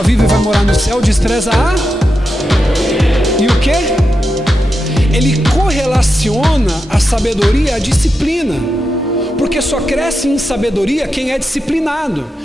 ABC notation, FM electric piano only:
X:1
M:4/4
L:1/16
Q:"Swing 16ths" 1/4=122
K:Cm
V:1 name="FM electric piano"
z [EGBcg] [EGBcb] z2 [EGBcg] z6 [EGBcg] z3 | z16 | z16 | z16 |
z16 | z16 |]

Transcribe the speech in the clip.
vivo e vai morar no céu despreza a. E o que? Ele correlaciona a sabedoria à disciplina porque só cresce em sabedoria quem é disciplinado.